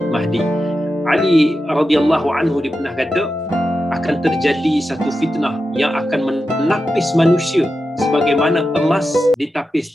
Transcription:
0.00 0.35 D3 medium
0.00 0.12 F3 soft
0.00 0.37 A3 soft
0.00 0.38 C5 medium
0.14 0.36 F3 soft
0.36 1.90 D3 medium
0.36 1.91 F3 soft
0.36 1.91 A3 soft
0.36 1.16 D5 medium
1.18 1.92 E5 medium
1.93 3.45 F2 medium
1.93 3.46 F3 soft
1.93 3.46 A3 soft
1.93 2.70 D5 medium
2.73 3.11 F5 medium
3.12 3.49 E5 medium
3.49 4.96 F2 medium
3.49 4.96 A3 soft
3.49 4.97 C4 soft
3.49 4.24 F5 medium
4.27 4.98 G5 medium
4.98 6.45 A2 medium
4.98 6.45 A3 soft
4.98 6.46 C4 soft
4.98 5.72 F5 loud
5.76 6.11 C5 medium
6.48 7.95 C3 medium
6.48 7.96 A3 medium
6.48 7.96 C4 medium
6.48 6.69 E5 loud
6.70 6.87 G5 loud
6.87 7.23 F5 medium
7.26 7.61 E5 loud
7.64 8.00 F5 loud
7.98 9.34 D3 medium
7.98 9.34 A3 medium
7.98 9.34 B3 medium
7.98 8.20 G5 loud
8.21 8.38 F5 loud
8.38 8.74 E5 loud
8.76 9.12 D5 loud
9.14 9.34 B4 loud

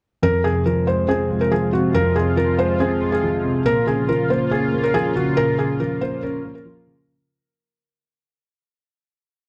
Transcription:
0.22 1.30 F2 medium
0.22 3.62 C3 medium
0.22 7.05 F3 medium
0.22 3.62 G#3 medium
0.22 3.62 F4 medium
0.22 0.42 A#4 loud
0.44 1.51 C3 medium
0.44 0.64 G#4 medium
0.66 1.50 F3 medium
0.66 0.85 A#4 medium
0.87 1.29 G#3 medium
0.87 1.06 C5 medium
1.08 2.15 C4 loud
1.08 1.39 G#4 medium
1.30 2.37 G#3 medium
1.41 1.50 A#4 medium
1.52 2.35 F3 medium
1.52 1.71 G#4 medium
1.73 2.15 C3 medium
1.73 1.92 F#4 medium
1.94 3.01 F2 medium
1.94 2.14 A#4 loud
2.16 3.23 C3 medium
2.16 2.35 G#4 medium
2.36 3.22 F3 medium
2.36 2.57 A#4 medium
2.59 3.00 G#3 medium
2.59 2.78 C5 medium
2.80 3.66 C4 loud
2.80 3.10 G#4 medium
3.02 3.66 G#3 medium
3.12 3.63 G#4 medium
3.23 3.66 F3 medium
3.44 3.66 C3 medium
3.65 4.72 A#2 medium
3.65 7.05 C#3 medium
3.65 7.05 A#3 medium
3.65 7.05 F4 medium
3.65 3.85 A#4 loud
3.87 4.94 C#3 medium
3.87 4.07 G#4 medium
4.09 4.92 F3 medium
4.09 4.28 A#4 medium
4.30 4.71 A#3 medium
4.30 4.49 C5 medium
4.51 5.58 C#4 medium
4.51 4.82 G#4 medium
4.73 5.80 A#3 medium
4.84 4.93 A#4 medium
4.94 5.78 F3 medium
4.94 5.14 G#4 medium
5.16 5.57 C#3 medium
5.16 5.35 F#4 medium
5.37 6.44 A#2 medium
5.37 5.56 A#4 loud
5.58 6.66 C#3 medium
5.58 5.78 G#4 medium
5.80 6.64 F3 medium
5.80 5.99 A#4 medium
6.01 6.43 A#3 medium
6.01 6.21 C5 medium
6.23 7.08 C#4 loud
6.23 6.53 A#4 medium
6.45 7.09 A#3 medium
6.55 7.05 A#4 medium
6.65 7.08 F3 medium
6.87 7.08 C#3 medium

